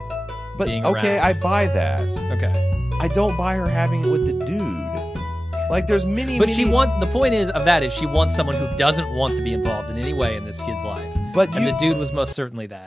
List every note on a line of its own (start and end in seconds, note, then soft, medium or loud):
0.00 0.60 A1 medium
0.10 0.28 E5 medium
0.29 0.65 B4 medium
0.66 1.19 A2 medium
0.66 0.85 E5 medium
0.85 1.03 B4 medium
1.04 1.40 A4 medium
1.22 2.10 F#2 medium
1.41 1.59 C#5 medium
1.60 1.96 C#4 medium
1.98 2.16 F#4 medium
2.16 2.68 F#2 medium
2.16 2.53 A4 medium
2.54 2.90 C#5 medium
2.72 3.60 B1 medium
2.92 3.09 B4 medium
3.10 3.28 D5 medium
3.29 3.65 B4 medium
3.65 4.18 B2 medium
3.65 3.84 D5 medium
3.85 4.03 B4 medium
4.03 4.40 F#4 medium
4.22 5.10 E2 medium
4.40 4.59 E5 medium
4.59 4.96 E4 medium
4.97 5.15 G#4 medium
5.15 5.68 E2 medium
5.15 5.52 B4 medium
5.53 5.89 E5 medium
5.72 6.59 C#2 medium
5.90 6.08 C#5 medium
6.28 6.64 G#4 medium
6.65 7.18 C#2 medium
6.65 7.02 E4 medium
7.03 7.21 G#4 medium
7.22 8.09 A1 medium
7.22 7.58 E5 medium
7.59 7.95 C#4 medium
7.97 8.33 E4 medium
8.15 8.68 E2 medium
8.34 8.52 A4 medium
8.53 8.89 C#4 medium
8.71 9.59 D2 medium
8.90 9.27 A4 medium
9.27 9.64 F#4 medium
9.65 10.17 D2 medium
9.65 10.01 D4 medium
10.03 10.21 F#4 medium
10.21 11.09 E2 medium
10.21 10.58 D5 medium
10.59 10.95 E4 medium
10.96 11.33 G#4 medium
11.15 11.67 G#2 medium
11.34 11.52 B4 medium
11.52 11.89 E4 medium
11.71 12.33 C#2 medium
11.90 12.27 C#5 medium
12.28 12.33 G#4 medium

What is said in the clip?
But being okay, around. I buy that. Okay. I don't buy her having it with the dude. Like there's many, But many, she wants, the point is of that is she wants someone who doesn't want to be involved in any way in this kid's life. But and the dude was most certainly that.